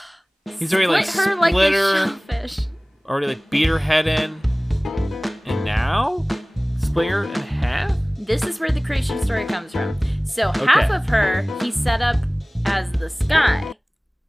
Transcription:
0.46 snare soft
0.72 snare medium
1.00 snare medium
1.14 snare medium
1.26 snare medium
1.41 snare medium
1.52 kick loud
1.52 crash medium
1.79 closed hi-hat medium
2.05 snare loud
2.05 closed hi-hat medium
2.31 kick medium
2.31 closed hi-hat medium
2.58 kick medium
3.27 snare medium
3.53 snare medium
3.64 3.87 G1 loud
3.64 kick loud
3.64 crash medium
3.91 open hi-hat medium
4.06 4.16 A#1 medium
4.18 snare loud
4.18 clap loud
4.18 closed hi-hat medium
4.44 4.67 B1 medium
4.44 kick medium
4.44 open hi-hat medium
4.70 4.83 G1 medium
4.70 kick medium
4.70 closed hi-hat medium
4.85 5.05 F3 medium
4.85 5.05 B3 medium
4.85 5.05 E4 medium
4.85 5.05 A4 medium
4.97 5.10 G2 loud
4.97 kick medium
4.97 open hi-hat medium
5.11 5.21 F3 soft
5.11 5.21 B3 medium
5.11 5.21 E4 medium
5.11 5.21 B4 medium
5.24 snare loud
5.24 clap loud
5.24 closed hi-hat medium
5.49 5.63 G2 loud
5.49 5.64 F3 medium
5.49 5.64 B3 medium
5.49 5.65 E4 medium
5.49 5.65 A4 medium
5.49 open hi-hat medium
5.65 5.75 F#1 medium
5.77 6.00 G1 loud
5.77 kick loud
5.77 closed hi-hat medium
6.03 open hi-hat medium
6.18 6.28 G1 medium
6.30 snare loud
6.30 clap loud
6.30 closed hi-hat medium
6.56 6.79 B1 medium
6.56 open hi-hat medium
6.83 6.96 D2 medium
6.83 kick medium
6.83 closed hi-hat medium
6.97 7.10 F3 medium
6.97 7.10 B3 medium
6.97 7.09 E4 medium
6.97 7.09 A4 medium
7.09 7.22 G2 loud
7.09 open hi-hat medium
7.23 7.33 F3 medium
7.23 7.33 B3 medium
7.23 7.33 E4 medium
7.23 7.33 B4 medium
7.35 snare loud
7.35 clap medium
7.35 closed hi-hat medium
7.51 7.61 D2 medium
7.62 7.76 F1 medium
7.62 kick loud
7.62 open hi-hat medium
7.78 7.88 F#1 medium
7.89 8.12 G1 loud
7.89 kick loud
7.89 closed hi-hat medium
8.15 open hi-hat medium
8.30 8.41 A#1 loud
8.42 snare loud
8.42 clap medium
8.42 closed hi-hat medium
8.69 8.92 B1 medium
8.69 kick medium
8.69 open hi-hat medium
8.95 9.09 G1 medium
8.95 kick medium
8.95 closed hi-hat medium
9.09 9.22 F3 medium
9.09 9.22 B3 medium
9.09 9.22 E4 medium
9.09 9.21 A4 medium
9.22 9.35 G2 medium
9.22 kick medium
9.22 open hi-hat medium
9.36 9.46 F3 medium
9.36 9.46 B3 medium
9.36 9.46 E4 medium
9.36 9.46 B4 medium
9.48 snare loud
9.48 clap medium
9.48 closed hi-hat medium
9.74 9.88 G2 loud
9.74 9.89 F3 medium
9.74 9.89 B3 medium
9.74 9.90 E4 medium
9.74 9.90 A4 loud
9.74 open hi-hat medium
9.90 10.00 F#1 medium
10.02 10.25 G1 loud
10.02 kick loud
10.02 closed hi-hat medium
10.28 open hi-hat medium
10.43 10.53 G1 medium
10.55 snare loud
10.55 clap loud
10.55 closed hi-hat loud
10.81 11.05 B1 medium
10.81 kick loud
10.81 open hi-hat medium
11.08 11.21 D2 medium
11.08 kick loud
11.08 closed hi-hat medium
11.22 11.35 F3 medium
11.22 11.35 B3 medium
11.22 11.34 E4 medium
11.22 11.34 A4 medium
11.34 11.47 G2 loud
11.34 open hi-hat medium
11.48 11.59 F3 medium
11.48 11.59 B3 medium
11.48 11.58 E4 medium
11.48 11.58 B4 medium
11.60 snare loud
11.60 clap medium
11.60 closed hi-hat medium
11.76 11.86 D2 medium
11.87 12.01 F1 medium
11.87 kick loud
11.87 open hi-hat medium
12.02 12.12 F#1 medium
12.13 12.37 G1 loud
12.13 kick loud
12.13 closed hi-hat medium
12.40 open hi-hat medium
12.55 12.67 A#1 medium
12.67 12.90 B1 medium
12.67 snare loud
12.67 clap medium
12.67 closed hi-hat medium
12.94 kick medium
12.94 open hi-hat medium
13.20 13.34 G1 loud
13.20 kick medium
13.20 closed hi-hat medium
13.35 13.55 F3 medium
13.35 13.55 B3 medium
13.35 13.55 E4 medium
13.35 13.55 A4 medium
13.47 13.61 G2 medium
13.47 kick medium
13.47 open hi-hat medium
13.62 13.72 F3 medium
13.62 13.72 B3 medium
13.62 13.71 E4 medium
13.62 13.71 B4 medium

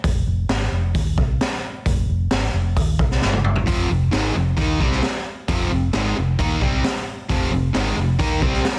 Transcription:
0.04 0.26 F1 medium
0.04 kick medium
0.04 open hi-hat soft
0.27 0.48 F1 medium
0.49 0.70 G#1 medium
0.49 snare loud
0.49 open hi-hat soft
0.72 0.93 F1 medium
0.95 1.16 D#2 medium
0.95 kick medium
0.95 open hi-hat soft
1.18 1.39 C2 medium
1.18 kick medium
1.41 snare loud
1.41 open hi-hat soft
1.86 2.07 F1 medium
1.86 kick medium
1.86 open hi-hat soft
2.09 2.30 F1 medium
2.31 2.52 G#1 medium
2.31 snare medium
2.31 open hi-hat soft
2.54 2.75 F1 medium
2.76 2.98 D#2 medium
2.76 kick medium
2.76 open hi-hat soft
2.99 3.20 C2 medium
2.99 kick loud
3.11 snare soft
3.22 3.65 G1 medium
3.22 snare medium
3.33 high tom soft
3.44 mid tom medium
3.56 floor tom medium
3.67 3.89 F1 medium
3.67 3.88 F2 medium
3.67 3.89 C3 medium
3.67 3.90 F3 loud
3.67 kick loud
3.67 open hi-hat soft
3.89 4.11 F1 medium
3.89 4.08 F2 medium
3.89 4.08 C3 medium
4.12 4.34 G#1 medium
4.12 4.34 G#2 medium
4.12 4.35 D#3 medium
4.12 4.35 G#3 medium
4.12 snare medium
4.12 open hi-hat soft
4.35 4.56 F1 medium
4.35 4.53 F2 medium
4.35 4.54 C3 medium
4.58 4.79 D#2 medium
4.58 4.80 D#3 medium
4.58 4.80 A#3 medium
4.58 4.80 D#4 medium
4.58 kick medium
4.58 open hi-hat soft
4.80 5.02 C2 medium
4.80 5.03 C3 medium
4.80 5.03 G3 medium
4.80 5.03 C4 medium
4.80 kick medium
4.92 snare soft
5.03 snare medium
5.03 open hi-hat soft
5.48 5.69 F1 medium
5.48 5.70 F2 medium
5.48 5.71 C3 medium
5.48 5.71 F3 loud
5.48 kick loud
5.48 open hi-hat soft
5.71 5.92 F1 medium
5.71 5.89 F2 medium
5.71 5.89 C3 medium
5.93 6.15 G#1 medium
5.93 6.15 G#2 medium
5.93 6.16 D#3 medium
5.93 6.16 G#3 medium
5.93 snare medium
5.93 open hi-hat soft
6.16 6.38 F1 medium
6.16 6.34 F2 medium
6.16 6.35 C3 medium
6.39 6.60 D#2 medium
6.39 6.61 D#3 medium
6.39 6.61 A#3 medium
6.39 6.62 D#4 loud
6.39 kick medium
6.39 open hi-hat soft
6.61 6.82 C2 medium
6.61 6.84 C3 medium
6.61 6.84 G3 medium
6.61 6.84 C4 medium
6.61 kick loud
6.84 snare medium
6.84 open hi-hat soft
7.29 7.50 F1 medium
7.29 7.51 F2 medium
7.29 7.51 C3 loud
7.29 7.52 F3 loud
7.29 kick loud
7.29 open hi-hat soft
7.52 7.73 F1 medium
7.52 7.70 F2 medium
7.52 7.70 C3 medium
7.73 7.95 G#1 medium
7.73 7.96 G#2 medium
7.73 7.96 D#3 medium
7.73 7.96 G#3 medium
7.73 snare loud
7.73 open hi-hat soft
7.97 8.18 F1 medium
7.97 8.16 F2 medium
7.97 8.16 C3 medium
8.19 8.41 D#2 medium
8.19 8.41 D#3 medium
8.19 8.42 A#3 medium
8.19 8.42 D#4 medium
8.19 kick medium
8.19 open hi-hat soft
8.42 8.63 C2 medium
8.42 8.64 C3 medium
8.42 8.64 G3 medium
8.42 8.64 C4 medium
8.42 kick loud
8.54 snare soft
8.65 snare medium
8.65 open hi-hat soft
8.76 snare soft

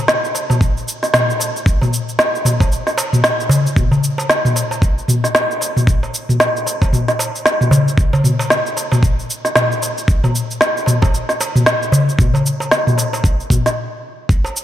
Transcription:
0.08 snare medium
0.08 cabasa soft
0.25 cabasa soft
0.35 darbuka ka soft
0.35 cabasa medium
0.50 mid tom medium
0.50 darbuka ka medium
0.50 cabasa soft
0.61 kick loud
0.61 cabasa soft
0.77 cabasa soft
0.88 cabasa medium
1.03 snare soft
1.03 cabasa soft
1.14 snare loud
1.14 mid tom medium
1.14 cabasa soft
1.30 cabasa soft
1.40 darbuka tek soft
1.40 cabasa medium
1.56 cabasa soft
1.66 kick loud
1.66 cabasa soft
1.82 mid tom medium
1.82 darbuka ka medium
1.82 cabasa soft
1.93 cabasa medium
2.09 cabasa soft
2.19 snare medium
2.19 cabasa soft
2.35 cabasa soft
2.45 mid tom medium
2.45 darbuka ka soft
2.45 cabasa medium
2.60 kick loud
2.60 darbuka ka medium
2.60 darbuka tek soft
2.60 cabasa soft
2.72 cabasa soft
2.87 snare soft
2.87 cabasa soft
2.98 darbuka tek medium
2.98 cabasa medium
3.13 mid tom medium
3.13 cabasa soft
3.24 snare loud
3.24 cabasa soft
3.40 cabasa soft
3.49 darbuka dum loud
3.49 cabasa medium
3.67 cabasa soft
3.76 kick loud
3.76 mid tom medium
3.76 cabasa soft
3.91 darbuka ka medium
3.91 darbuka dum medium
3.91 cabasa soft
4.04 cabasa medium
4.18 darbuka tek medium
4.18 cabasa soft
4.30 snare medium
4.30 cabasa soft
4.45 mid tom medium
4.45 cabasa soft
4.56 darbuka ka soft
4.56 cabasa medium
4.71 darbuka ka medium
4.71 darbuka tek soft
4.71 cabasa soft
4.82 kick loud
4.82 cabasa soft
4.98 cabasa soft
5.08 mid tom medium
5.08 cabasa medium
5.24 snare soft
5.24 cabasa soft
5.35 snare medium
5.35 cabasa soft
5.51 cabasa soft
5.61 darbuka tek soft
5.61 cabasa medium
5.77 mid tom medium
5.77 cabasa soft
5.87 kick loud
5.87 cabasa soft
6.03 darbuka ka medium
6.03 cabasa soft
6.14 cabasa medium
6.29 mid tom medium
6.29 cabasa soft
6.40 snare medium
6.40 cabasa soft
6.57 cabasa soft
6.67 darbuka ka soft
6.67 cabasa medium
6.82 kick medium
6.82 darbuka ka medium
6.82 darbuka tek soft
6.82 cabasa soft
6.93 mid tom medium
6.93 cabasa soft
7.08 snare soft
7.08 cabasa soft
7.19 darbuka tek medium
7.19 cabasa medium
7.36 cabasa soft
7.46 snare medium
7.46 cabasa soft
7.61 mid tom medium
7.61 cabasa soft
7.71 darbuka dum medium
7.71 cabasa medium
7.88 cabasa soft
7.98 kick loud
7.98 cabasa soft
8.13 darbuka ka medium
8.13 darbuka dum medium
8.13 cabasa soft
8.24 mid tom medium
8.24 cabasa medium
8.39 darbuka tek medium
8.39 cabasa soft
8.50 snare medium
8.50 cabasa soft
8.67 cabasa soft
8.77 darbuka ka medium
8.77 cabasa medium
8.92 mid tom medium
8.92 darbuka ka medium
8.92 cabasa soft
9.03 kick loud
9.03 cabasa soft
9.19 cabasa soft
9.30 cabasa medium
9.45 snare soft
9.45 cabasa soft
9.56 snare medium
9.56 mid tom medium
9.56 cabasa soft
9.72 cabasa soft
9.82 darbuka tek soft
9.82 cabasa medium
9.98 cabasa soft
10.08 kick loud
10.08 cabasa soft
10.24 mid tom medium
10.24 darbuka ka medium
10.24 cabasa soft
10.35 cabasa medium
10.51 cabasa soft
10.61 snare medium
10.61 cabasa soft
10.77 cabasa soft
10.86 mid tom medium
10.86 darbuka ka soft
10.86 cabasa medium
11.02 kick medium
11.02 darbuka ka medium
11.02 darbuka tek soft
11.02 cabasa soft
11.14 cabasa soft
11.29 snare soft
11.29 cabasa soft
11.41 darbuka tek medium
11.41 cabasa medium
11.56 mid tom medium
11.56 cabasa soft
11.66 snare medium
11.66 cabasa soft
11.83 cabasa soft
11.92 darbuka dum medium
11.92 cabasa medium
12.09 cabasa soft
12.19 kick loud
12.19 mid tom medium
12.19 cabasa soft
12.34 darbuka ka medium
12.34 darbuka dum medium
12.34 cabasa soft
12.46 cabasa medium
12.60 darbuka tek medium
12.60 cabasa soft
12.71 snare loud
12.71 cabasa soft
12.87 mid tom medium
12.87 cabasa soft
12.98 darbuka ka medium
12.98 cabasa medium
13.13 darbuka ka medium
13.13 cabasa soft
13.24 kick loud
13.24 cabasa soft
13.40 cabasa soft
13.50 kick medium
13.50 mid tom medium
13.50 cabasa medium
13.66 snare soft
13.66 cabasa soft
14.29 kick loud
14.29 cabasa soft
14.45 darbuka ka medium
14.45 cabasa soft
14.56 cabasa medium

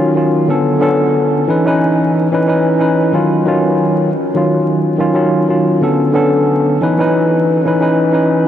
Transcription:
0.00 0.12 D#3 medium
0.00 0.12 F#3 medium
0.00 0.12 C#4 medium
0.00 0.13 F4 medium
0.15 0.45 D#3 medium
0.15 0.46 F#3 medium
0.15 0.46 C#4 medium
0.15 0.47 F4 medium
0.48 0.79 D3 medium
0.48 0.79 B3 medium
0.48 0.80 C#4 medium
0.48 0.80 A4 loud
0.80 1.42 D3 loud
0.80 1.43 B3 medium
0.80 1.43 C#4 medium
0.80 1.44 A4 loud
1.47 1.64 E3 loud
1.47 1.65 C#4 medium
1.47 1.65 D#4 medium
1.47 1.66 B4 loud
1.65 2.26 E3 medium
1.65 2.27 C#4 medium
1.65 2.27 D#4 medium
1.65 2.28 B4 loud
2.32 2.46 E3 loud
2.32 2.47 C#4 medium
2.32 2.47 D#4 medium
2.32 2.48 B4 loud
2.47 2.77 E3 medium
2.47 2.78 C#4 medium
2.47 2.79 D#4 medium
2.47 2.80 B4 medium
2.78 3.11 E3 medium
2.78 3.11 C#4 medium
2.78 3.12 D#4 medium
2.78 3.12 B4 medium
3.12 3.44 D#3 medium
3.12 3.45 F#3 medium
3.12 3.45 C#4 medium
3.12 3.46 F4 loud
3.46 4.09 D#3 loud
3.46 4.09 F#3 medium
3.46 4.10 C#4 medium
3.46 4.10 F4 loud
4.35 4.94 D#3 medium
4.35 4.95 F#3 medium
4.35 4.95 C#4 medium
4.35 4.96 F4 loud
4.98 5.12 D#3 loud
4.98 5.13 F#3 medium
4.98 5.14 C#4 medium
4.98 5.15 F4 loud
5.13 5.45 D#3 medium
5.13 5.45 F#3 medium
5.13 5.46 C#4 medium
5.13 5.46 F4 medium
5.48 5.79 D#3 medium
5.48 5.79 F#3 medium
5.48 5.80 C#4 medium
5.48 5.80 F4 medium
5.81 6.12 D3 medium
5.81 6.12 B3 medium
5.81 6.13 C#4 medium
5.81 6.13 A4 loud
6.13 6.76 D3 loud
6.13 6.76 B3 medium
6.13 6.77 C#4 medium
6.13 6.77 A4 loud
6.81 6.97 E3 loud
6.81 6.98 C#4 medium
6.81 6.99 D#4 medium
6.81 7.00 B4 loud
6.98 7.60 E3 medium
6.98 7.60 C#4 medium
6.98 7.61 D#4 medium
6.98 7.61 B4 loud
7.65 7.79 E3 loud
7.65 7.80 C#4 medium
7.65 7.81 D#4 medium
7.65 7.81 B4 loud
7.80 8.11 E3 medium
7.80 8.11 C#4 medium
7.80 8.12 D#4 medium
7.80 8.13 B4 medium
8.12 8.44 E3 medium
8.12 8.44 C#4 medium
8.12 8.45 D#4 medium
8.12 8.45 B4 medium

